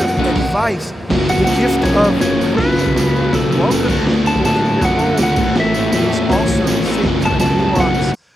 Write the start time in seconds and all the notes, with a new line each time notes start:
Already playing: F#5
0.01 F#2
0.08 tambourine
0.17 D3 A3 D4, kick, tambourine
0.27 tambourine
0.35 kick, crash
1.09 F#1 F#2 C#3 F#3, kick, snare, crash
1.28 C#3 F#3 F#5, tambourine
1.38 kick
1.44 C#2 F#2 C#3 F#5, snare, tambourine, crash
1.50 F#3
1.67 tambourine
1.83 B1 C#5, kick, snare, tambourine, crash
2.02 C#3 F#3, tambourine
2.20 F#1 F#2 C#3 C#5, snare, tambourine, crash
2.25 F#3
2.38 F#1 F#3, tambourine
2.43 C#3
2.57 F#1 F#2 C#3 B4, kick, snare, crash
2.61 F#3
2.77 C#3 F#3, tambourine
2.86 kick
2.95 C#2 F#2 C#3, snare, tambourine, crash
2.99 F#3
3.16 tambourine
3.32 B1 A4, kick, snare, tambourine, crash
3.51 C#3 F#3, tambourine
3.69 F#1 F#2 C#3 F#3, snare, tambourine, crash
3.88 D2 D3 A3 D4, kick, tambourine, crash
4.06 D2 D3 A3 D4, snare, crash
4.25 A3 D4 A5, tambourine
4.35 kick
4.44 A2 D3 A3 D4 A5, snare, tambourine, crash
4.65 tambourine
4.81 F#2 F#5, kick, snare, tambourine, crash
4.99 A3 D4, tambourine
5.17 D2 D3 A3, snare, tambourine, crash
5.21 D4 F#5
5.36 A1 A2 E3 A3, kick, tambourine, crash
5.55 A1 A2 E3 A3, snare, tambourine, crash
5.60 E5
5.74 E3 A3, tambourine
5.91 E2 A2 E3 A3, snare, tambourine, crash
6.13 tambourine
6.29 D2 C#5, kick, snare, tambourine, crash
6.48 E3 A3, kick, tambourine
6.66 A1 A2 E3 A3, snare, tambourine, crash
6.85 A1 A3, snare, tambourine
6.89 E3
7.03 F#1 F#2 C#3 F#3, kick, snare, crash
7.22 C#3 F#3 A5, tambourine
7.31 kick
7.39 C#2 F#2 C#3 F#3 A5, snare, tambourine, crash
7.59 tambourine
7.75 B1, kick, snare, tambourine, crash
7.80 F#5
7.94 F#3, tambourine
7.99 C#3
8.12 F#2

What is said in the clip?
of advice, the gift of greeting, welcoming people into your home is also the same kind of nuance.